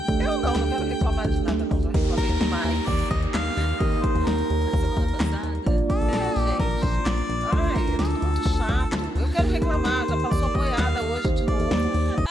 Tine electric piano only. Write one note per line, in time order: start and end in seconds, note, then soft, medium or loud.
0.08 1.22 A3 medium
0.08 1.22 D4 medium
0.08 1.22 G4 medium
0.08 1.22 A4 medium
1.25 1.94 A3 medium
1.25 1.94 D4 medium
1.25 1.93 G4 medium
1.25 1.94 A4 medium
1.94 3.77 A#3 medium
1.94 3.77 D#4 medium
1.94 3.77 G4 medium
1.94 3.77 A#4 medium
3.81 5.63 A#3 medium
3.81 5.63 D#4 medium
3.81 5.63 G4 medium
3.81 5.63 A#4 medium
5.66 7.49 A#3 medium
5.66 7.49 D4 medium
5.66 7.49 F4 medium
5.66 7.49 D5 medium
7.52 9.35 A3 medium
7.52 9.35 D4 medium
7.52 9.35 F4 medium
7.52 9.35 A4 medium
9.39 11.21 A#3 medium
9.39 11.21 D#4 medium
9.39 11.21 G4 medium
9.39 11.21 A#4 medium
11.25 12.26 A#3 medium
11.25 12.26 D#4 medium
11.25 12.26 G4 medium
11.25 12.26 C5 medium